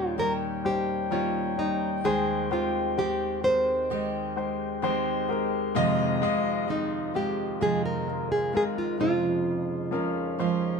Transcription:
Already playing: D#2 A#2 D#3 G3 A#3 C#4 D#4 G4 C5 C#5 G5
0.18 D#3 G3 A#3 C#4 D#4 G4 A#4 C#5
0.64 G3 D#4 G4 C5
1.10 D#3 G3 A#3 C#4 D#4 F4 G4 C#5
1.58 G3 D#4 C#5
2.03 D#2 D#3 G#3 C4 D#4 G#4 C5 G5
2.51 G#3 C4 F4 G4 C5
2.97 D#3 G#3 C4 G4 C5
3.44 G#3 C4 G4 A#4 C5
3.90 D#3 G#3 C4 G4 D#5
4.36 G#3 G4 C5
4.82 D#3 G#3 C4 G4 C5
5.29 G#3 G4 A#4
5.75 F2 C3 D#3 G#3 C4 F4 D#5
6.21 D#3 G#3 C4 F4 D#5
6.68 D#3 G#3 C4 D#4 F4 D#5
7.14 D#3 G#3 C4 F4 G4
7.60 F2 C3 D#3 G#3 C4 F4 G#4 D#5
7.86 A#4
8.07 G#3 F4 A#4
8.32 G#4
8.53 D#3 G#3 C4 F4 G#4 A#4
8.78 F4
8.99 F2 C3 C#3 F3 G#3 F4 C5
9.91 F3 G#3 C#4 F4 A#4
10.39 F3 G#3 C#4 F4 C5

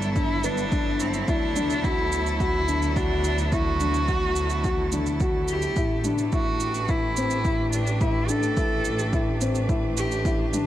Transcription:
Already playing: G1 F#3 B3 D4 E4 A4
0.02 shaker
0.16 D4 E4, kick, shaker
0.44 B3 D4, shaker
0.57 shaker
0.72 D4, kick, shaker
1.00 C4, shaker
1.14 shaker
1.28 D2 D4 E4, kick, shaker
1.56 D4, mid tom, shaker
1.70 shaker
1.84 E4 F#4, kick, shaker
2.12 shaker
2.27 shaker
2.40 E4 F#4, kick, shaker
2.68 D4, shaker
2.82 shaker
2.96 D4 F#4, kick, shaker
3.24 shaker
3.38 shaker
3.52 E4 F#4, kick, shaker
3.80 D4, mid tom, shaker
3.94 shaker
4.08 F#4, kick, shaker
4.36 shaker
4.50 shaker
4.64 F#4, kick, shaker
4.92 D4, mid tom, shaker
5.06 shaker
5.20 F#4, kick, shaker
5.48 G4, shaker
5.62 shaker
5.76 A1 A3 E4, kick, shaker
6.04 D4, mid tom, shaker
6.09 D4
6.18 shaker
6.32 E4 F#4, kick, shaker
6.60 G4, shaker
6.69 B4
6.74 shaker
6.88 E4, kick, shaker
7.16 C4, shaker
7.30 shaker
7.45 E4, kick, shaker
7.73 D4, shaker
7.87 shaker
8.01 E4, kick, shaker
8.29 D4 A4, shaker
8.43 shaker
8.57 E4, kick, shaker
8.85 shaker
8.99 shaker
9.13 E4, kick, shaker
9.41 C4, shaker
9.55 shaker
9.69 E4, kick, shaker
9.97 G4, shaker
10.12 shaker
10.25 E4, kick, shaker
10.53 D4, mid tom, shaker

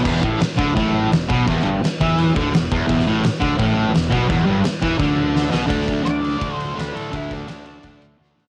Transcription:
0.03 E1 E2, kick, crash
0.16 snare
0.21 A1 A2, kick
0.40 muted distorted electric guitar stroke, muted fingered electric bass stroke, snare, crash
0.52 snare
0.57 D2 D3, kick
0.75 A1 A2, kick, crash
1.11 E1 E2, snare, crash
1.29 B1 B2, kick
1.47 E1 E2, kick, crash
1.60 snare
1.64 G1 G2
1.82 muted distorted electric guitar stroke, muted fingered electric bass stroke, snare, crash
2.00 E2 E3, kick
2.18 crash
2.35 D2 D3, kick
2.53 E1 E2, snare, crash
2.71 E1 E2, kick
2.87 E1 E2, kick, crash
2.99 snare
3.06 A1 A2
3.23 muted distorted electric guitar stroke, muted fingered electric bass stroke, snare, crash
3.35 snare
3.40 D2 D3, kick
3.58 A1 A2, kick, crash
3.93 E1 E2, snare, crash
4.10 B1 B2, kick
4.29 E1 E2, kick, crash
4.46 G1 G2
4.64 muted distorted electric guitar stroke, muted fingered electric bass stroke, snare, crash
4.82 E2 E3, kick
4.99 D2 D3, kick, crash
5.36 snare
5.51 B1 B2, snare
5.67 D2 D3 A3 D4, kick, ride
5.82 snare
5.88 D2, kick, ride
6.03 D2 D3 A3 D4 D5, ride
6.07 snare
6.21 D3 A3 D4, ride
6.37 D3 A3 D4
6.41 D2, kick, ride
6.54 D2 C5
6.60 ride
6.75 D2 D3 A3 D4 B4, ride
6.81 snare
6.93 A2 D3 A3 D4 A4, ride
7.12 D2 D3 A3 D4, kick, ride
7.16 E4
7.31 D2 D4, kick, ride
7.47 D2 D3 A3 D4, snare, ride
7.59 snare
7.65 D3 A3 D4, ride
7.83 D2 D3 A3 D4, kick, ride
8.02 D2, ride
8.18 D2 D3 A3 D4, snare
8.34 A2 D3 A3 D4, snare

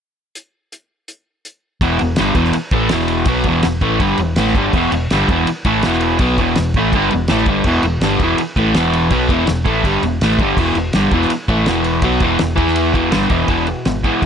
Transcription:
0.35 closed hi-hat
0.72 closed hi-hat
1.08 closed hi-hat
1.45 closed hi-hat
1.81 E1 E2 B2 E3, kick, ride
1.99 E1 E2 B2, ride
2.16 G1 G2 D3, snare, ride
2.20 G3
2.34 E1 E2 B2 E3, kick, ride
2.45 snare
2.53 muted overdriven electric guitar stroke, ride
2.71 A1 A2 E3 A3, kick, ride
2.89 E1 E2 B2 E3, snare, ride
3.00 snare
3.08 ride
3.25 B1 B2 F#3 B3, kick, ride
3.44 E1 E2, kick, ride
3.48 B2 E3
3.63 E1 E2 B2, snare, ride
3.81 A1 A2 E3 A3, kick, ride
4.00 G2 D3 G3, kick, ride
4.18 E1 E2 B2, ride
4.36 A1 A2 E3 A3, snare, ride
4.47 snare
4.55 G1 G2 D3 G3, kick, ride
4.73 E1 E2 B2, kick, crash
4.77 E3
4.92 E1 E2 B2, ride
5.10 G1 G2 D3 G3, snare, ride
5.28 E1 E2 B2 E3, kick, ride
5.47 muted fingered electric bass stroke, muted overdriven electric guitar stroke, ride
5.65 A1 A2 E3 A3, kick, ride
5.83 E1 E2 B2 E3, snare, ride
5.93 snare
6.01 ride
6.19 B1 B2 F#3 B3, kick, ride
6.38 E2 B2 E3, kick, ride
6.55 E1 E2 B2, snare, ride
6.74 A1 A2 E3, kick, ride
6.78 A3
6.92 G1 G2 D3, kick, ride
6.97 G3
7.11 E1 E2 B2, ride
7.28 A1 A2 E3 A3, snare, ride
7.38 snare
7.46 G1 G2 D3 G3, kick, ride
7.64 E1 E2 B2 E3, kick, crash
7.83 E1 E2 B2, ride
8.00 G1 G2 D3 G3, snare, ride
8.20 E1 E2 B2, kick, ride
8.24 E3
8.38 muted overdriven electric guitar stroke, ride
8.56 A1 A2 E3 A3, kick, ride
8.74 E1 E2 B2 E3, snare, ride
8.93 ride
9.10 B1 B2 F#3 B3, kick, ride
9.29 E1 E2 B2 E3, kick, ride
9.47 E1 E2 B2, snare, ride
9.65 A1 A2 E3 A3, kick, ride
9.83 G1 G2 D3 G3, kick, ride
10.02 E1 E2 B2, ride
10.21 A1 A2 E3 A3, snare, ride
10.31 snare
10.38 G1 G2 D3, kick, ride
10.43 G3
10.57 E1 E2 B2 E3, kick, crash
10.75 E1 E2 B2, ride
10.93 G1 G2 D3 G3, snare, ride
11.11 E1 E2 B2 E3, kick, ride
11.22 snare
11.30 muted fingered electric bass stroke, muted overdriven electric guitar stroke, ride
11.48 A1 A2 E3 A3, kick, ride
11.66 E1 E2 B2 E3, snare, ride
11.84 ride
12.02 B1 B2 F#3 B3, kick, ride
12.20 E1 E2 B2 E3, kick, ride
12.39 E1 E2 B2, snare, ride
12.56 E2 E3 B3 E4, kick, ride
12.68 snare
12.76 ride
12.93 E1 E2 B2 E3, kick, ride
13.11 G1 G2 D3 G3, snare, ride
13.22 snare
13.30 E1 E2 B2 E3, kick, ride
13.48 E1 E2 B2 E3, kick, ride
13.67 E2 B2, ride
13.85 G#1 E2 B2, snare, ride
14.04 E2 B2 E3, kick, ride

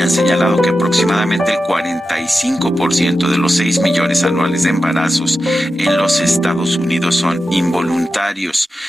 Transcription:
Already playing: F3 A3 B3 E4 G4 C5
0.17 C5
0.38 F3 A3 B3
0.43 E4 G4
0.58 B4
0.98 A4 A5
1.39 D5 G5
1.81 G5
2.06 F5
2.18 D5
2.58 F3 C4 D4 C5
2.62 E4 G4
2.97 F3 C4 D4
3.03 A4
3.77 C#5
3.83 D5
4.18 F3 C4 D4
4.24 G4 A#4
4.61 E3 A#3 C4
4.66 D4 A#4
5.46 C5
5.86 D5
6.23 F3 A3 B3
6.27 E4 G4
7.31 B4
7.47 A4 A5
7.72 G4
7.90 G5
8.11 F5

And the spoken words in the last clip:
han señalado que aproximadamente el 45 5% de los 6 millones anuales de embarazos en los Estados Unidos son involuntarios.